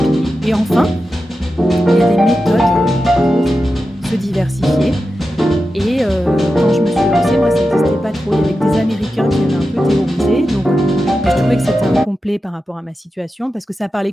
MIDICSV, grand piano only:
0, 0, Header, 1, 2, 480
1, 0, Start_track
1, 0, Tempo, 292540
1, 1347, Time_signature, 4, 2, 24, 8
1, 19790, End_track
2, 0, Start_track
2, 0, Title_t, "Grand piano"
2, 0, Program_c, 0, 0
2, 0, Note_on_c, 0, 51, 67
2, 0, Note_on_c, 0, 58, 56
2, 0, Note_on_c, 0, 60, 59
2, 0, Note_on_c, 0, 67, 66
2, 167, Note_off_c, 0, 51, 0
2, 170, Note_off_c, 0, 58, 0
2, 173, Note_off_c, 0, 60, 0
2, 176, Note_off_c, 0, 67, 0
2, 1142, Note_on_c, 0, 53, 61
2, 1150, Note_on_c, 0, 57, 55
2, 1157, Note_on_c, 0, 63, 52
2, 1164, Note_on_c, 0, 66, 60
2, 1323, Note_off_c, 0, 53, 0
2, 1326, Note_off_c, 0, 57, 0
2, 1330, Note_off_c, 0, 63, 0
2, 1333, Note_off_c, 0, 66, 0
2, 2587, Note_on_c, 0, 53, 61
2, 2594, Note_on_c, 0, 57, 51
2, 2603, Note_on_c, 0, 63, 49
2, 2611, Note_on_c, 0, 66, 61
2, 3023, Note_off_c, 0, 53, 0
2, 3044, Note_off_c, 0, 57, 0
2, 3048, Note_off_c, 0, 63, 0
2, 3048, Note_on_c, 0, 53, 65
2, 3053, Note_off_c, 0, 66, 0
2, 3059, Note_on_c, 0, 58, 60
2, 3067, Note_on_c, 0, 62, 60
2, 3068, Note_on_c, 0, 70, 81
2, 3286, Note_on_c, 0, 77, 71
2, 3315, Note_on_c, 0, 74, 61
2, 3542, Note_off_c, 0, 77, 0
2, 3557, Note_off_c, 0, 74, 0
2, 3580, Note_on_c, 0, 79, 92
2, 3603, Note_on_c, 0, 75, 59
2, 3695, Note_off_c, 0, 53, 0
2, 3700, Note_off_c, 0, 58, 0
2, 3704, Note_off_c, 0, 62, 0
2, 3705, Note_off_c, 0, 70, 0
2, 4012, Note_off_c, 0, 79, 0
2, 4018, Note_on_c, 0, 53, 58
2, 4025, Note_off_c, 0, 75, 0
2, 4027, Note_on_c, 0, 58, 55
2, 4036, Note_on_c, 0, 62, 50
2, 4040, Note_on_c, 0, 69, 59
2, 4199, Note_off_c, 0, 53, 0
2, 4204, Note_off_c, 0, 58, 0
2, 4208, Note_off_c, 0, 62, 0
2, 4210, Note_off_c, 0, 69, 0
2, 4261, Note_on_c, 0, 81, 100
2, 4270, Note_on_c, 0, 77, 78
2, 4492, Note_on_c, 0, 53, 65
2, 4508, Note_on_c, 0, 58, 62
2, 4509, Note_on_c, 0, 62, 56
2, 4516, Note_on_c, 0, 69, 68
2, 4676, Note_off_c, 0, 53, 0
2, 4684, Note_off_c, 0, 58, 0
2, 4685, Note_off_c, 0, 62, 0
2, 4688, Note_off_c, 0, 69, 0
2, 4960, Note_off_c, 0, 77, 0
2, 5023, Note_on_c, 0, 74, 62
2, 5027, Note_on_c, 0, 77, 83
2, 5030, Note_off_c, 0, 81, 0
2, 5187, Note_on_c, 0, 53, 54
2, 5188, Note_on_c, 0, 60, 54
2, 5190, Note_on_c, 0, 62, 50
2, 5204, Note_on_c, 0, 68, 64
2, 5900, Note_off_c, 0, 74, 0
2, 5902, Note_off_c, 0, 77, 0
2, 6145, Note_off_c, 0, 53, 0
2, 6145, Note_off_c, 0, 60, 0
2, 6146, Note_off_c, 0, 62, 0
2, 6153, Note_off_c, 0, 68, 0
2, 7589, Note_on_c, 0, 50, 61
2, 7590, Note_on_c, 0, 58, 57
2, 7599, Note_on_c, 0, 60, 52
2, 7601, Note_on_c, 0, 63, 68
2, 7842, Note_off_c, 0, 50, 0
2, 7843, Note_off_c, 0, 58, 0
2, 7847, Note_off_c, 0, 60, 0
2, 7848, Note_off_c, 0, 63, 0
2, 8839, Note_on_c, 0, 51, 65
2, 8843, Note_on_c, 0, 57, 57
2, 8851, Note_on_c, 0, 62, 55
2, 8853, Note_on_c, 0, 65, 73
2, 9008, Note_off_c, 0, 51, 0
2, 9010, Note_off_c, 0, 57, 0
2, 9014, Note_off_c, 0, 62, 0
2, 9015, Note_off_c, 0, 65, 0
2, 10259, Note_on_c, 0, 51, 56
2, 10267, Note_on_c, 0, 57, 56
2, 10279, Note_on_c, 0, 62, 60
2, 10284, Note_on_c, 0, 67, 64
2, 10714, Note_off_c, 0, 51, 0
2, 10718, Note_off_c, 0, 57, 0
2, 10724, Note_off_c, 0, 62, 0
2, 10726, Note_off_c, 0, 67, 0
2, 10743, Note_on_c, 0, 53, 68
2, 10752, Note_on_c, 0, 58, 67
2, 10756, Note_on_c, 0, 62, 64
2, 10758, Note_on_c, 0, 70, 79
2, 11380, Note_off_c, 0, 53, 0
2, 11385, Note_off_c, 0, 58, 0
2, 11387, Note_off_c, 0, 62, 0
2, 11387, Note_off_c, 0, 70, 0
2, 11424, Note_on_c, 0, 79, 88
2, 11425, Note_on_c, 0, 52, 43
2, 11433, Note_on_c, 0, 57, 39
2, 11433, Note_on_c, 0, 61, 42
2, 11442, Note_on_c, 0, 66, 49
2, 11459, Note_on_c, 0, 74, 69
2, 11679, Note_off_c, 0, 52, 0
2, 11683, Note_off_c, 0, 61, 0
2, 11684, Note_off_c, 0, 57, 0
2, 11688, Note_off_c, 0, 66, 0
2, 11695, Note_on_c, 0, 77, 86
2, 11706, Note_off_c, 0, 74, 0
2, 11707, Note_on_c, 0, 53, 40
2, 11709, Note_on_c, 0, 58, 39
2, 11716, Note_off_c, 0, 79, 0
2, 11716, Note_on_c, 0, 62, 37
2, 11721, Note_on_c, 0, 67, 45
2, 11754, Note_on_c, 0, 74, 70
2, 11861, Note_off_c, 0, 74, 0
2, 11886, Note_on_c, 0, 74, 88
2, 11901, Note_off_c, 0, 77, 0
2, 11954, Note_on_c, 0, 70, 70
2, 12129, Note_off_c, 0, 53, 0
2, 12130, Note_off_c, 0, 58, 0
2, 12134, Note_off_c, 0, 62, 0
2, 12137, Note_off_c, 0, 67, 0
2, 12154, Note_off_c, 0, 74, 0
2, 12178, Note_on_c, 0, 74, 79
2, 12195, Note_off_c, 0, 70, 0
2, 12246, Note_on_c, 0, 70, 65
2, 12624, Note_off_c, 0, 70, 0
2, 12628, Note_off_c, 0, 74, 0
2, 12649, Note_on_c, 0, 70, 76
2, 12671, Note_on_c, 0, 51, 66
2, 12673, Note_on_c, 0, 57, 62
2, 12677, Note_on_c, 0, 62, 61
2, 12684, Note_on_c, 0, 67, 75
2, 12838, Note_off_c, 0, 70, 0
2, 12844, Note_off_c, 0, 51, 0
2, 12845, Note_off_c, 0, 57, 0
2, 12847, Note_off_c, 0, 62, 0
2, 12848, Note_on_c, 0, 72, 62
2, 12850, Note_off_c, 0, 67, 0
2, 12910, Note_on_c, 0, 69, 49
2, 13300, Note_off_c, 0, 72, 0
2, 13334, Note_off_c, 0, 69, 0
2, 13633, Note_on_c, 0, 51, 62
2, 13642, Note_on_c, 0, 57, 54
2, 13648, Note_on_c, 0, 62, 53
2, 13651, Note_on_c, 0, 67, 66
2, 13805, Note_off_c, 0, 51, 0
2, 13809, Note_off_c, 0, 57, 0
2, 13812, Note_off_c, 0, 62, 0
2, 13814, Note_off_c, 0, 67, 0
2, 14116, Note_on_c, 0, 51, 56
2, 14117, Note_on_c, 0, 57, 57
2, 14124, Note_on_c, 0, 62, 60
2, 14134, Note_on_c, 0, 69, 63
2, 14286, Note_off_c, 0, 51, 0
2, 14287, Note_off_c, 0, 57, 0
2, 14290, Note_off_c, 0, 62, 0
2, 14295, Note_off_c, 0, 69, 0
2, 15061, Note_on_c, 0, 50, 62
2, 15066, Note_on_c, 0, 58, 55
2, 15071, Note_on_c, 0, 60, 52
2, 15081, Note_on_c, 0, 67, 67
2, 15700, Note_off_c, 0, 50, 0
2, 15703, Note_off_c, 0, 58, 0
2, 15705, Note_off_c, 0, 60, 0
2, 15710, Note_off_c, 0, 67, 0
2, 16028, Note_on_c, 0, 50, 68
2, 16039, Note_on_c, 0, 58, 61
2, 16041, Note_on_c, 0, 60, 58
2, 16049, Note_on_c, 0, 67, 66
2, 16203, Note_off_c, 0, 50, 0
2, 16208, Note_off_c, 0, 58, 0
2, 16210, Note_off_c, 0, 60, 0
2, 16214, Note_off_c, 0, 67, 0
2, 16716, Note_on_c, 0, 50, 53
2, 16728, Note_on_c, 0, 56, 50
2, 16733, Note_on_c, 0, 60, 52
2, 16734, Note_on_c, 0, 65, 57
2, 16966, Note_off_c, 0, 50, 0
2, 16972, Note_off_c, 0, 56, 0
2, 16975, Note_off_c, 0, 60, 0
2, 16975, Note_off_c, 0, 65, 0
2, 17473, Note_on_c, 0, 50, 64
2, 17479, Note_on_c, 0, 59, 57
2, 17483, Note_on_c, 0, 55, 57
2, 17485, Note_on_c, 0, 65, 70
2, 18107, Note_off_c, 0, 50, 0
2, 18111, Note_off_c, 0, 59, 0
2, 18112, Note_off_c, 0, 55, 0
2, 18113, Note_off_c, 0, 65, 0
2, 18168, Note_on_c, 0, 79, 77
2, 18200, Note_on_c, 0, 74, 56
2, 18250, Note_off_c, 0, 79, 0
2, 18282, Note_off_c, 0, 74, 0
2, 18476, Note_on_c, 0, 77, 87
2, 18496, Note_on_c, 0, 72, 65
2, 18628, Note_on_c, 0, 48, 53
2, 18631, Note_on_c, 0, 55, 46
2, 18639, Note_on_c, 0, 63, 56
2, 18640, Note_on_c, 0, 58, 46
2, 18884, Note_off_c, 0, 48, 0
2, 18885, Note_off_c, 0, 55, 0
2, 18889, Note_off_c, 0, 63, 0
2, 18890, Note_off_c, 0, 58, 0
2, 19083, Note_off_c, 0, 77, 0
2, 19094, Note_off_c, 0, 72, 0
2, 19152, Note_on_c, 0, 75, 70
2, 19167, Note_on_c, 0, 72, 56
2, 19380, Note_on_c, 0, 48, 69
2, 19392, Note_on_c, 0, 55, 60
2, 19392, Note_on_c, 0, 58, 61
2, 19402, Note_on_c, 0, 63, 73
2, 19578, Note_off_c, 0, 75, 0
2, 19585, Note_off_c, 0, 72, 0
2, 19618, Note_on_c, 0, 79, 92
2, 19634, Note_on_c, 0, 75, 71
2, 19790, Note_off_c, 0, 48, 0
2, 19790, Note_off_c, 0, 55, 0
2, 19790, Note_off_c, 0, 58, 0
2, 19790, Note_off_c, 0, 63, 0
2, 19790, Note_off_c, 0, 75, 0
2, 19790, Note_off_c, 0, 79, 0
2, 19790, End_track
0, 0, End_of_file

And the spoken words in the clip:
piliers et enfin, il y a des méthodes pour se diversifier et quand je me suis lancée, moi, ça existait pas trop. Il y avait des Américains qui avaient un peu théorisé, donc mais je trouvais que c'était incomplet par rapport à ma situation parce que ça parlait